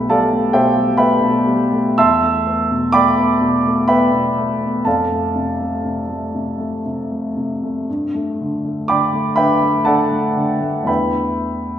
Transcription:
0.00 1.94 B1 soft
0.00 0.22 B2 soft
0.00 0.10 G3 soft
0.00 0.33 A3 soft
0.00 0.98 B4 medium
0.00 0.54 E5 soft
0.00 0.53 G5 medium
0.00 0.97 B5 medium
0.10 0.44 G3 soft
0.10 0.50 A4 medium
0.10 0.50 D5 medium
0.10 0.50 F5 medium
0.10 0.53 A5 medium
0.33 0.67 A3 soft
0.53 0.89 B2 soft
0.53 0.95 G4 medium
0.53 0.95 C5 medium
0.53 0.95 E5 medium
0.53 0.97 G5 medium
0.76 1.12 G3 soft
0.97 1.37 A3 soft
0.97 1.93 B4 medium
0.97 1.93 E5 medium
0.97 1.93 G5 medium
0.97 1.97 B5 medium
1.21 1.62 B2 soft
1.47 1.87 G3 soft
1.72 1.97 A3 soft
1.98 4.82 E2 soft
1.98 2.89 E5 medium
1.98 2.89 A5 medium
1.98 2.89 C6 medium
1.98 2.93 E6 medium
2.23 2.60 A3 soft
2.47 2.84 B3 soft
2.71 3.08 B2 soft
2.92 3.31 A3 soft
2.92 3.85 D5 medium
2.92 3.85 G5 medium
2.92 3.85 B5 medium
2.92 3.88 D6 medium
3.18 3.55 B3 soft
3.41 3.79 B2 soft
3.66 4.03 A3 soft
3.88 4.27 B3 soft
3.88 4.82 B4 medium
3.88 4.81 E5 medium
3.88 4.82 G5 medium
3.88 4.85 B5 medium
4.13 4.51 B2 soft
4.38 4.76 A3 soft
4.61 4.86 B3 soft
4.85 7.84 F2 soft
4.85 6.81 A4 soft
4.85 6.81 D5 soft
4.85 6.81 F5 soft
4.85 6.84 A5 medium
5.12 5.51 A3 soft
5.35 5.75 C3 soft
5.60 6.00 A3 soft
5.84 6.24 C3 soft
6.09 6.49 A3 soft
6.35 6.74 C3 soft
6.58 6.99 A3 soft
6.86 7.26 C3 soft
7.11 7.52 A3 soft
7.37 7.78 C3 soft
7.63 7.88 A3 soft
7.89 10.85 G2 soft
8.14 8.54 A3 soft
8.41 8.79 D3 soft
8.65 9.03 A3 soft
8.88 9.28 D3 soft
8.88 9.34 D5 medium
8.88 9.34 G5 medium
8.88 9.34 B5 medium
8.88 9.37 D6 medium
9.13 9.52 A3 soft
9.36 9.77 D3 soft
9.36 9.83 B4 medium
9.36 9.83 E5 medium
9.36 9.83 G5 medium
9.36 9.86 B5 medium
9.62 10.02 A3 soft
9.85 10.27 D3 soft
9.85 10.84 A4 medium
9.85 10.83 D5 medium
9.85 10.83 F#5 medium
9.85 10.87 A5 medium
10.12 10.52 A3 soft
10.37 10.77 D3 soft
10.61 10.83 A3 soft
10.83 11.79 E2 soft
10.83 11.79 E3 soft
10.83 11.79 A3 soft
10.83 11.79 B3 soft
10.83 11.79 D4 soft
10.83 11.79 B5 medium
10.88 11.79 B4 soft
10.88 11.79 E5 soft
10.88 11.79 G5 soft

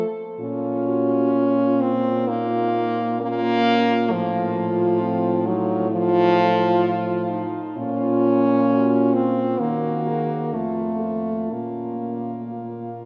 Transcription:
0.00 0.24 A4 medium
0.40 4.13 A#2 medium
0.40 1.82 C#4 medium
0.40 0.88 F4 medium
0.40 2.24 F4 medium
0.87 1.36 F#4 medium
1.34 2.29 F4 medium
1.81 2.29 C4 loud
2.28 3.20 A#3 loud
2.28 3.22 D#4 medium
2.28 3.20 F4 medium
3.20 4.13 A#3 loud
3.20 4.11 C#4 medium
3.20 4.10 F4 medium
4.11 7.60 A2 medium
4.11 5.47 F3 medium
4.11 4.55 F4 medium
4.11 5.88 F4 medium
4.56 5.03 F4 medium
5.02 5.49 C4 medium
5.46 5.90 F#3 medium
5.46 5.94 D#4 medium
5.91 7.45 F3 loud
5.91 7.60 F4 medium
5.91 6.39 F4 medium
6.37 6.82 A4 medium
6.83 7.31 F4 medium
7.30 7.80 D#4 medium
7.77 9.56 A#2 medium
7.77 9.15 C#4 loud
7.77 9.62 F4 medium
7.77 8.42 F4 medium
8.70 9.17 F#4 medium
9.14 9.61 C4 medium
9.14 9.62 F4 medium
9.60 10.56 D#3 medium
9.60 10.55 A#3 medium
9.60 10.57 F#4 medium
9.60 10.09 F#4 medium
10.08 10.55 G#4 medium
10.54 11.52 F2 medium
10.54 11.53 A3 medium
10.54 11.52 F4 medium
10.54 11.03 A4 medium
11.02 11.53 F4 medium
11.51 13.05 A#2 soft
11.51 13.05 A#3 medium
11.51 12.42 C#4 soft
11.51 13.05 F4 soft
12.52 13.05 F4 medium

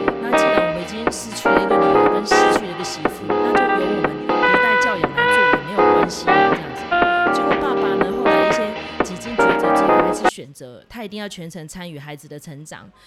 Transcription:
0.00 0.30 D#3 medium
0.00 0.30 G3 medium
0.00 0.30 A#3 medium
0.00 0.30 C#4 medium
0.00 0.31 G4 medium
0.08 kick loud
0.32 0.47 D#3 medium
0.32 0.48 G3 medium
0.32 0.48 A#3 medium
0.32 0.48 C#4 medium
0.32 0.72 D#4 medium
0.32 0.48 G4 medium
0.32 kick medium
0.32 open hi-hat loud
0.46 0.76 D#2 medium
0.57 kick loud
0.71 open hi-hat medium
0.82 0.91 D#2 medium
0.82 open hi-hat medium
0.96 1.11 D#2 medium
1.07 kick loud
1.21 1.36 A#1 medium
1.32 open hi-hat medium
1.45 1.53 C#2 medium
1.45 1.67 D#3 medium
1.45 1.67 G3 medium
1.45 1.67 A#3 medium
1.45 1.67 C#4 medium
1.45 1.67 A#4 medium
1.57 kick loud
1.70 1.92 D#3 medium
1.70 1.92 G3 medium
1.70 1.92 A#3 medium
1.70 1.92 C#4 medium
1.70 1.92 G4 medium
1.81 muted fingered electric bass stroke soft
1.81 open hi-hat medium
1.94 2.02 A#1 loud
1.94 2.17 F3 medium
1.94 2.17 G#3 medium
1.94 2.17 B3 medium
1.94 2.17 D#4 medium
1.94 2.18 G#4 medium
2.06 kick loud
2.31 2.54 F3 medium
2.31 2.54 G#3 medium
2.31 2.54 B3 medium
2.31 2.54 D#4 medium
2.31 2.50 G4 medium
2.31 2.54 G#4 medium
2.31 open hi-hat loud
2.44 2.74 G#1 medium
2.56 kick loud
2.80 2.90 G#1 medium
2.80 open hi-hat loud
2.94 3.05 G#1 medium
3.05 muted fingered electric bass stroke soft
3.05 kick loud
3.19 3.34 G#2 medium
3.29 4.26 F3 medium
3.29 4.26 G#3 medium
3.29 4.27 B3 medium
3.29 4.27 D#4 medium
3.29 4.27 G#4 medium
3.29 kick medium
3.29 open hi-hat medium
3.43 3.51 F1 medium
3.55 3.64 G4 medium
3.55 kick loud
3.69 3.76 G4 medium
3.79 muted fingered electric bass stroke soft
3.79 open hi-hat medium
3.93 4.01 D#2 loud
4.04 kick loud
4.29 4.44 F3 medium
4.29 4.44 G#3 medium
4.29 4.44 B3 medium
4.29 4.45 D#4 medium
4.29 4.45 G#4 medium
4.29 kick medium
4.29 open hi-hat loud
4.43 4.73 G#1 medium
4.43 4.93 B4 medium
4.54 kick loud
4.68 open hi-hat medium
4.78 4.88 G#1 medium
4.78 open hi-hat medium
4.92 5.08 G#1 medium
5.04 kick loud
5.17 5.33 G#2 medium
5.17 5.53 B4 medium
5.28 open hi-hat loud
5.42 5.49 F1 medium
5.53 kick loud
5.77 6.01 F3 medium
5.77 6.01 G#3 medium
5.77 6.01 B3 medium
5.77 6.01 D#4 medium
5.77 6.01 G#4 medium
5.77 muted fingered electric bass stroke soft
5.77 open hi-hat loud
5.92 6.34 D#2 medium
6.03 kick loud
6.27 6.50 D#3 medium
6.27 6.50 G3 medium
6.27 6.50 A#3 medium
6.27 6.51 C#4 medium
6.27 6.46 G4 medium
6.27 6.51 G4 medium
6.27 open hi-hat loud
6.42 6.71 D#2 medium
6.52 kick loud
6.52 snare loud
6.77 6.86 D#2 medium
6.77 open hi-hat loud
6.91 7.01 D#2 medium
6.91 7.27 F4 medium
7.02 muted fingered electric bass stroke soft
7.02 kick loud
7.16 7.31 A#1 medium
7.26 8.23 D#3 medium
7.26 8.23 G3 medium
7.26 8.23 A#3 medium
7.26 8.24 C#4 medium
7.26 8.24 G4 medium
7.26 kick medium
7.26 open hi-hat medium
7.40 7.48 C#2 medium
7.51 kick loud
7.51 snare loud
7.77 muted fingered electric bass stroke soft
7.77 open hi-hat loud
7.90 7.97 A#1 loud
8.01 kick loud
8.25 8.41 D#3 medium
8.25 8.41 G3 medium
8.25 8.41 A#3 medium
8.25 8.41 C#4 medium
8.25 8.65 D#4 medium
8.25 8.41 G4 medium
8.25 kick medium
8.25 open hi-hat loud
8.39 8.69 D#2 medium
8.50 kick loud
8.50 snare loud
8.64 open hi-hat medium
8.75 8.85 D#2 medium
8.75 open hi-hat loud
8.89 9.05 D#2 medium
9.00 kick loud
9.14 9.29 A#1 medium
9.25 open hi-hat loud
9.38 9.46 C#2 medium
9.38 9.60 D#3 medium
9.38 9.60 G3 medium
9.38 9.60 A#3 medium
9.38 9.60 C#4 medium
9.38 9.61 A#4 medium
9.49 kick loud
9.49 snare loud
9.63 9.85 D#3 medium
9.63 9.85 G3 medium
9.63 9.85 A#3 medium
9.63 9.85 C#4 medium
9.63 9.85 G4 medium
9.75 muted fingered electric bass stroke soft
9.75 open hi-hat medium
9.88 9.96 A#1 loud
9.88 10.11 F3 medium
9.88 10.11 G#3 medium
9.88 10.11 B3 medium
9.88 10.11 D#4 medium
9.88 10.11 G#4 medium
9.99 kick loud
10.24 10.29 F3 medium
10.24 10.29 G#3 medium
10.24 10.29 B3 medium
10.24 10.29 D#4 medium
10.24 10.29 G4 medium
10.24 10.29 G#4 medium
10.24 open hi-hat loud

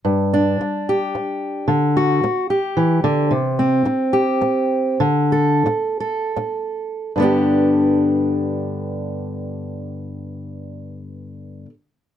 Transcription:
0.05 0.60 G2 medium
0.34 1.66 D4 medium
0.61 muted steel-string acoustic guitar stroke medium
0.89 1.66 G4 medium
1.15 muted steel-string acoustic guitar stroke medium
1.68 2.23 D3 medium
1.97 2.50 F#4 medium
2.24 muted steel-string acoustic guitar stroke medium
2.50 3.28 G4 medium
2.77 3.03 E3 medium
3.04 3.31 D3 medium
3.31 3.85 C3 medium
3.59 4.97 C4 medium
3.85 muted steel-string acoustic guitar stroke medium
4.13 4.97 G4 medium
4.41 muted steel-string acoustic guitar stroke medium
5.00 5.65 D3 medium
5.32 5.99 A4 medium
5.66 muted steel-string acoustic guitar stroke medium
6.00 7.11 A4 soft
6.36 muted steel-string acoustic guitar stroke medium
7.16 11.65 G2 medium
7.16 11.67 D3 soft
7.20 11.69 B3 soft
7.20 11.72 D4 soft
7.20 11.73 G4 soft

